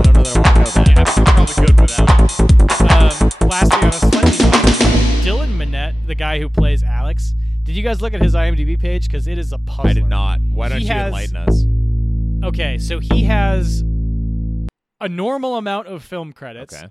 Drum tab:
CC |------------------------------------------------|------------------------------------------------|------------------------------------------------|x-----------------------------------------------|
HH |x--x--o-----x--x--o--x--x--x--o--x--x--x--o--x--|x--x--o--x--x--x--o--x--x--x--o--x--x--x--o--x--|x--x--o-----x--x--o--x--x--x--o-----x--x--o--x--|------------------------------------------------|
CP |------------x-----------------x-----x-----------|------------x-----------------x-----x-----------|------------x-----------------------x-----------|------------------------------------------------|
SD |------------------------------------------------|------------------------------------------------|------------------------o---o---o---o---o---o---|------------------------------------------------|
BD |o-----------o-----------o-----------o-----------|o-----------o-----------o-----------o-----------|------------------------------------------------|------------------------------------------------|

CC |------------------------------------------------|------------------------------------------------|------------------------------------------------|------------------------------------------------|
HH |------------------------------------------------|------------------------------------------------|------------------------------------------------|------------------------------------------------|
CP |------------------------------------------------|------------------------------------------------|------------------------------------------------|------------------------------------------------|
SD |------------------------------------------------|------------------------------------------------|------------------------------------------------|------------------------------------------------|
BD |------------------------------------------------|------------------------------------------------|------------------------------------------------|------------------------------------------------|

CC |------------------------------------------------|
HH |------------------------------------------------|
CP |------------------------------------------------|
SD |------------------------------------------------|
BD |------------------------------------------------|